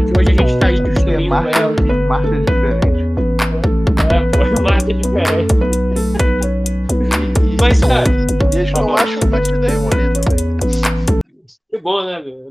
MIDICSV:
0, 0, Header, 1, 4, 480
1, 0, Start_track
1, 0, Tempo, 465116
1, 634, Time_signature, 4, 2, 24, 8
1, 11572, End_track
2, 0, Start_track
2, 0, Title_t, "Felt piano"
2, 0, Program_c, 0, 0
2, 0, Note_on_c, 0, 57, 59
2, 0, Note_on_c, 0, 69, 70
2, 363, Note_off_c, 0, 69, 0
2, 367, Note_off_c, 0, 57, 0
2, 399, Note_on_c, 0, 71, 81
2, 407, Note_on_c, 0, 59, 67
2, 588, Note_off_c, 0, 71, 0
2, 594, Note_off_c, 0, 59, 0
2, 634, Note_on_c, 0, 71, 92
2, 642, Note_on_c, 0, 59, 78
2, 972, Note_off_c, 0, 71, 0
2, 976, Note_off_c, 0, 59, 0
2, 993, Note_on_c, 0, 73, 74
2, 1002, Note_on_c, 0, 61, 65
2, 1332, Note_off_c, 0, 73, 0
2, 1336, Note_off_c, 0, 61, 0
2, 1351, Note_on_c, 0, 71, 79
2, 1360, Note_on_c, 0, 59, 60
2, 1544, Note_off_c, 0, 71, 0
2, 1549, Note_off_c, 0, 59, 0
2, 1599, Note_on_c, 0, 69, 85
2, 1607, Note_on_c, 0, 57, 70
2, 1935, Note_off_c, 0, 69, 0
2, 1939, Note_off_c, 0, 57, 0
2, 1954, Note_on_c, 0, 71, 92
2, 1962, Note_on_c, 0, 59, 68
2, 2292, Note_off_c, 0, 71, 0
2, 2296, Note_off_c, 0, 59, 0
2, 2309, Note_on_c, 0, 69, 84
2, 2317, Note_on_c, 0, 57, 63
2, 2503, Note_off_c, 0, 69, 0
2, 2507, Note_off_c, 0, 57, 0
2, 2555, Note_on_c, 0, 71, 108
2, 2562, Note_on_c, 0, 59, 76
2, 2746, Note_off_c, 0, 71, 0
2, 2751, Note_off_c, 0, 59, 0
2, 2795, Note_on_c, 0, 73, 72
2, 2803, Note_on_c, 0, 61, 56
2, 3246, Note_off_c, 0, 73, 0
2, 3250, Note_off_c, 0, 61, 0
2, 3276, Note_on_c, 0, 71, 69
2, 3284, Note_on_c, 0, 59, 56
2, 3726, Note_off_c, 0, 71, 0
2, 3730, Note_off_c, 0, 59, 0
2, 3754, Note_on_c, 0, 69, 72
2, 3762, Note_on_c, 0, 57, 55
2, 4205, Note_off_c, 0, 69, 0
2, 4209, Note_off_c, 0, 57, 0
2, 4233, Note_on_c, 0, 71, 92
2, 4241, Note_on_c, 0, 59, 64
2, 4425, Note_off_c, 0, 71, 0
2, 4430, Note_off_c, 0, 59, 0
2, 4470, Note_on_c, 0, 71, 110
2, 4479, Note_on_c, 0, 59, 73
2, 4810, Note_off_c, 0, 71, 0
2, 4815, Note_off_c, 0, 59, 0
2, 4834, Note_on_c, 0, 73, 81
2, 4843, Note_on_c, 0, 61, 64
2, 5172, Note_off_c, 0, 73, 0
2, 5177, Note_off_c, 0, 61, 0
2, 5198, Note_on_c, 0, 71, 72
2, 5206, Note_on_c, 0, 59, 62
2, 5388, Note_off_c, 0, 71, 0
2, 5393, Note_off_c, 0, 59, 0
2, 5433, Note_on_c, 0, 69, 82
2, 5441, Note_on_c, 0, 57, 68
2, 5771, Note_off_c, 0, 69, 0
2, 5776, Note_off_c, 0, 57, 0
2, 5792, Note_on_c, 0, 71, 83
2, 5800, Note_on_c, 0, 59, 63
2, 6131, Note_off_c, 0, 71, 0
2, 6135, Note_off_c, 0, 59, 0
2, 6149, Note_on_c, 0, 69, 82
2, 6158, Note_on_c, 0, 57, 68
2, 6343, Note_off_c, 0, 69, 0
2, 6348, Note_off_c, 0, 57, 0
2, 6394, Note_on_c, 0, 71, 111
2, 6402, Note_on_c, 0, 59, 77
2, 6586, Note_off_c, 0, 71, 0
2, 6591, Note_off_c, 0, 59, 0
2, 6634, Note_on_c, 0, 73, 73
2, 6642, Note_on_c, 0, 61, 55
2, 7085, Note_off_c, 0, 73, 0
2, 7089, Note_off_c, 0, 61, 0
2, 7113, Note_on_c, 0, 71, 66
2, 7121, Note_on_c, 0, 59, 56
2, 7564, Note_off_c, 0, 71, 0
2, 7569, Note_off_c, 0, 59, 0
2, 7590, Note_on_c, 0, 69, 67
2, 7598, Note_on_c, 0, 57, 57
2, 8043, Note_off_c, 0, 69, 0
2, 8047, Note_off_c, 0, 57, 0
2, 8078, Note_on_c, 0, 71, 85
2, 8087, Note_on_c, 0, 59, 68
2, 8268, Note_off_c, 0, 71, 0
2, 8273, Note_off_c, 0, 59, 0
2, 8313, Note_on_c, 0, 71, 95
2, 8321, Note_on_c, 0, 59, 80
2, 8652, Note_off_c, 0, 71, 0
2, 8656, Note_off_c, 0, 59, 0
2, 8674, Note_on_c, 0, 73, 76
2, 8682, Note_on_c, 0, 61, 66
2, 9012, Note_off_c, 0, 73, 0
2, 9016, Note_off_c, 0, 61, 0
2, 9031, Note_on_c, 0, 71, 76
2, 9039, Note_on_c, 0, 59, 61
2, 9224, Note_off_c, 0, 71, 0
2, 9228, Note_off_c, 0, 59, 0
2, 9278, Note_on_c, 0, 69, 88
2, 9287, Note_on_c, 0, 57, 70
2, 9614, Note_off_c, 0, 69, 0
2, 9619, Note_off_c, 0, 57, 0
2, 9631, Note_on_c, 0, 71, 91
2, 9639, Note_on_c, 0, 59, 68
2, 9971, Note_off_c, 0, 71, 0
2, 9975, Note_off_c, 0, 59, 0
2, 9989, Note_on_c, 0, 69, 85
2, 9997, Note_on_c, 0, 57, 63
2, 10183, Note_off_c, 0, 69, 0
2, 10187, Note_off_c, 0, 57, 0
2, 10234, Note_on_c, 0, 71, 109
2, 10242, Note_on_c, 0, 59, 82
2, 10426, Note_off_c, 0, 71, 0
2, 10431, Note_off_c, 0, 59, 0
2, 10473, Note_on_c, 0, 73, 70
2, 10481, Note_on_c, 0, 61, 56
2, 10925, Note_off_c, 0, 73, 0
2, 10929, Note_off_c, 0, 61, 0
2, 10955, Note_on_c, 0, 71, 70
2, 10964, Note_on_c, 0, 59, 57
2, 11406, Note_off_c, 0, 71, 0
2, 11410, Note_off_c, 0, 59, 0
2, 11434, Note_on_c, 0, 69, 74
2, 11441, Note_on_c, 0, 57, 54
2, 11572, Note_off_c, 0, 57, 0
2, 11572, Note_off_c, 0, 69, 0
2, 11572, End_track
3, 0, Start_track
3, 0, Title_t, "808-style bass"
3, 0, Program_c, 1, 38
3, 0, Note_on_c, 1, 35, 110
3, 144, Note_off_c, 1, 35, 0
3, 153, Note_on_c, 1, 35, 104
3, 268, Note_off_c, 1, 35, 0
3, 273, Note_on_c, 1, 35, 99
3, 388, Note_off_c, 1, 35, 0
3, 394, Note_on_c, 1, 47, 107
3, 624, Note_off_c, 1, 47, 0
3, 634, Note_on_c, 1, 31, 109
3, 864, Note_off_c, 1, 31, 0
3, 873, Note_on_c, 1, 31, 105
3, 989, Note_off_c, 1, 31, 0
3, 995, Note_on_c, 1, 31, 97
3, 1455, Note_off_c, 1, 31, 0
3, 1834, Note_on_c, 1, 31, 111
3, 2525, Note_off_c, 1, 31, 0
3, 2553, Note_on_c, 1, 33, 115
3, 2899, Note_off_c, 1, 33, 0
3, 2914, Note_on_c, 1, 40, 102
3, 3259, Note_off_c, 1, 40, 0
3, 3272, Note_on_c, 1, 33, 101
3, 3734, Note_off_c, 1, 33, 0
3, 3753, Note_on_c, 1, 33, 109
3, 3984, Note_off_c, 1, 33, 0
3, 3993, Note_on_c, 1, 33, 104
3, 4233, Note_on_c, 1, 31, 105
3, 4249, Note_off_c, 1, 33, 0
3, 4352, Note_on_c, 1, 33, 100
3, 4368, Note_off_c, 1, 31, 0
3, 4467, Note_off_c, 1, 33, 0
3, 4472, Note_on_c, 1, 35, 110
3, 4703, Note_off_c, 1, 35, 0
3, 4713, Note_on_c, 1, 38, 104
3, 4828, Note_off_c, 1, 38, 0
3, 4833, Note_on_c, 1, 35, 105
3, 5312, Note_on_c, 1, 42, 103
3, 5328, Note_off_c, 1, 35, 0
3, 5655, Note_off_c, 1, 42, 0
3, 5673, Note_on_c, 1, 35, 112
3, 6365, Note_off_c, 1, 35, 0
3, 6393, Note_on_c, 1, 35, 111
3, 7085, Note_off_c, 1, 35, 0
3, 7112, Note_on_c, 1, 35, 107
3, 7352, Note_on_c, 1, 38, 103
3, 7368, Note_off_c, 1, 35, 0
3, 7473, Note_on_c, 1, 35, 102
3, 7488, Note_off_c, 1, 38, 0
3, 7587, Note_off_c, 1, 35, 0
3, 7594, Note_on_c, 1, 35, 112
3, 7824, Note_off_c, 1, 35, 0
3, 7833, Note_on_c, 1, 35, 104
3, 7948, Note_off_c, 1, 35, 0
3, 7953, Note_on_c, 1, 35, 103
3, 8068, Note_off_c, 1, 35, 0
3, 8074, Note_on_c, 1, 47, 108
3, 8304, Note_off_c, 1, 47, 0
3, 8313, Note_on_c, 1, 31, 111
3, 8544, Note_off_c, 1, 31, 0
3, 8554, Note_on_c, 1, 31, 104
3, 8669, Note_off_c, 1, 31, 0
3, 8673, Note_on_c, 1, 31, 100
3, 9134, Note_off_c, 1, 31, 0
3, 9513, Note_on_c, 1, 31, 110
3, 10205, Note_off_c, 1, 31, 0
3, 10234, Note_on_c, 1, 33, 112
3, 10579, Note_off_c, 1, 33, 0
3, 10594, Note_on_c, 1, 40, 100
3, 10939, Note_off_c, 1, 40, 0
3, 10953, Note_on_c, 1, 33, 105
3, 11414, Note_off_c, 1, 33, 0
3, 11434, Note_on_c, 1, 33, 113
3, 11572, Note_off_c, 1, 33, 0
3, 11572, End_track
4, 0, Start_track
4, 0, Title_t, "Drums"
4, 153, Note_on_c, 9, 36, 92
4, 256, Note_off_c, 9, 36, 0
4, 273, Note_on_c, 9, 36, 91
4, 377, Note_off_c, 9, 36, 0
4, 394, Note_on_c, 9, 36, 94
4, 497, Note_off_c, 9, 36, 0
4, 634, Note_on_c, 9, 36, 119
4, 737, Note_off_c, 9, 36, 0
4, 995, Note_on_c, 9, 36, 92
4, 1098, Note_off_c, 9, 36, 0
4, 1594, Note_on_c, 9, 39, 112
4, 1697, Note_off_c, 9, 39, 0
4, 1834, Note_on_c, 9, 36, 89
4, 1937, Note_off_c, 9, 36, 0
4, 2554, Note_on_c, 9, 36, 118
4, 2657, Note_off_c, 9, 36, 0
4, 2914, Note_on_c, 9, 36, 87
4, 3017, Note_off_c, 9, 36, 0
4, 3513, Note_on_c, 9, 39, 109
4, 3616, Note_off_c, 9, 39, 0
4, 3753, Note_on_c, 9, 36, 91
4, 3856, Note_off_c, 9, 36, 0
4, 3993, Note_on_c, 9, 36, 94
4, 4096, Note_off_c, 9, 36, 0
4, 4113, Note_on_c, 9, 36, 90
4, 4113, Note_on_c, 9, 39, 68
4, 4216, Note_off_c, 9, 36, 0
4, 4216, Note_off_c, 9, 39, 0
4, 4233, Note_on_c, 9, 36, 91
4, 4336, Note_off_c, 9, 36, 0
4, 4473, Note_on_c, 9, 36, 119
4, 4473, Note_on_c, 9, 42, 82
4, 4576, Note_off_c, 9, 36, 0
4, 4576, Note_off_c, 9, 42, 0
4, 4710, Note_on_c, 9, 42, 73
4, 4814, Note_off_c, 9, 42, 0
4, 4833, Note_on_c, 9, 36, 89
4, 4937, Note_off_c, 9, 36, 0
4, 4953, Note_on_c, 9, 42, 83
4, 5056, Note_off_c, 9, 42, 0
4, 5196, Note_on_c, 9, 42, 72
4, 5299, Note_off_c, 9, 42, 0
4, 5433, Note_on_c, 9, 39, 110
4, 5435, Note_on_c, 9, 42, 69
4, 5536, Note_off_c, 9, 39, 0
4, 5538, Note_off_c, 9, 42, 0
4, 5669, Note_on_c, 9, 42, 72
4, 5673, Note_on_c, 9, 36, 92
4, 5772, Note_off_c, 9, 42, 0
4, 5777, Note_off_c, 9, 36, 0
4, 5914, Note_on_c, 9, 42, 87
4, 6017, Note_off_c, 9, 42, 0
4, 6155, Note_on_c, 9, 46, 44
4, 6258, Note_off_c, 9, 46, 0
4, 6393, Note_on_c, 9, 36, 120
4, 6393, Note_on_c, 9, 42, 82
4, 6496, Note_off_c, 9, 42, 0
4, 6497, Note_off_c, 9, 36, 0
4, 6631, Note_on_c, 9, 42, 70
4, 6734, Note_off_c, 9, 42, 0
4, 6874, Note_on_c, 9, 42, 85
4, 6977, Note_off_c, 9, 42, 0
4, 7116, Note_on_c, 9, 42, 68
4, 7219, Note_off_c, 9, 42, 0
4, 7353, Note_on_c, 9, 39, 113
4, 7355, Note_on_c, 9, 42, 71
4, 7456, Note_off_c, 9, 39, 0
4, 7458, Note_off_c, 9, 42, 0
4, 7590, Note_on_c, 9, 42, 70
4, 7593, Note_on_c, 9, 36, 93
4, 7693, Note_off_c, 9, 42, 0
4, 7697, Note_off_c, 9, 36, 0
4, 7833, Note_on_c, 9, 36, 96
4, 7834, Note_on_c, 9, 42, 86
4, 7936, Note_off_c, 9, 36, 0
4, 7937, Note_off_c, 9, 42, 0
4, 7953, Note_on_c, 9, 36, 93
4, 8056, Note_off_c, 9, 36, 0
4, 8073, Note_on_c, 9, 36, 87
4, 8076, Note_on_c, 9, 46, 45
4, 8177, Note_off_c, 9, 36, 0
4, 8179, Note_off_c, 9, 46, 0
4, 8313, Note_on_c, 9, 36, 122
4, 8313, Note_on_c, 9, 42, 82
4, 8416, Note_off_c, 9, 42, 0
4, 8417, Note_off_c, 9, 36, 0
4, 8551, Note_on_c, 9, 42, 72
4, 8654, Note_off_c, 9, 42, 0
4, 8674, Note_on_c, 9, 36, 89
4, 8777, Note_off_c, 9, 36, 0
4, 8795, Note_on_c, 9, 42, 83
4, 8898, Note_off_c, 9, 42, 0
4, 9036, Note_on_c, 9, 42, 71
4, 9139, Note_off_c, 9, 42, 0
4, 9273, Note_on_c, 9, 39, 112
4, 9275, Note_on_c, 9, 42, 69
4, 9377, Note_off_c, 9, 39, 0
4, 9379, Note_off_c, 9, 42, 0
4, 9510, Note_on_c, 9, 42, 70
4, 9513, Note_on_c, 9, 36, 91
4, 9613, Note_off_c, 9, 42, 0
4, 9617, Note_off_c, 9, 36, 0
4, 9754, Note_on_c, 9, 42, 87
4, 9857, Note_off_c, 9, 42, 0
4, 9995, Note_on_c, 9, 46, 44
4, 10098, Note_off_c, 9, 46, 0
4, 10233, Note_on_c, 9, 36, 121
4, 10233, Note_on_c, 9, 42, 80
4, 10336, Note_off_c, 9, 42, 0
4, 10337, Note_off_c, 9, 36, 0
4, 10474, Note_on_c, 9, 42, 73
4, 10554, Note_off_c, 9, 42, 0
4, 10554, Note_on_c, 9, 42, 58
4, 10594, Note_on_c, 9, 36, 90
4, 10634, Note_off_c, 9, 42, 0
4, 10634, Note_on_c, 9, 42, 42
4, 10697, Note_off_c, 9, 36, 0
4, 10714, Note_off_c, 9, 42, 0
4, 10714, Note_on_c, 9, 42, 87
4, 10818, Note_off_c, 9, 42, 0
4, 10954, Note_on_c, 9, 42, 59
4, 11057, Note_off_c, 9, 42, 0
4, 11074, Note_on_c, 9, 42, 62
4, 11177, Note_off_c, 9, 42, 0
4, 11193, Note_on_c, 9, 39, 113
4, 11195, Note_on_c, 9, 42, 70
4, 11297, Note_off_c, 9, 39, 0
4, 11299, Note_off_c, 9, 42, 0
4, 11430, Note_on_c, 9, 42, 72
4, 11434, Note_on_c, 9, 36, 89
4, 11533, Note_off_c, 9, 42, 0
4, 11537, Note_off_c, 9, 36, 0
4, 11572, End_track
0, 0, End_of_file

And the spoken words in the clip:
Que hoje a gente tá aí Porque destruindo Marte é, ela. dif- e- Marte é diferente, cara. É, pô, o Marte é diferente. E, e- Mas, cara, e eles não acham o Matt Damon ali também. que bom, né, meu?